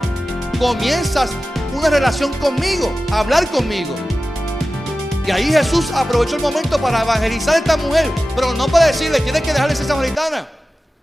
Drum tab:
HH |xxxxxxxxxxxxxxxx|xxxxxxxxxxxxxxxx|xxxxxxxxxxxxxxxx|xxxxxxxxxxxxxxxx|
SD |----o-o-----o---|----o-------o---|----o-o-----o---|----o-------o---|
T1 |----------------|----------------|-----o-----o-o--|------o---------|
BD |o---o---o---o---|o---o---o---o---|o---o---o---o---|o---o---o---o---|

HH |xxxxxxxxxxxxxxxx|
SD |----o-o-----o---|
T1 |-----o-----o-o--|
BD |o---o---o---o---|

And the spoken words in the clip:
comienzas una relación conmigo, a hablar conmigo. Y ahí Jesús aprovechó el momento para evangelizar a esta mujer, pero no para decirle, tienes que dejar de ser samaritana.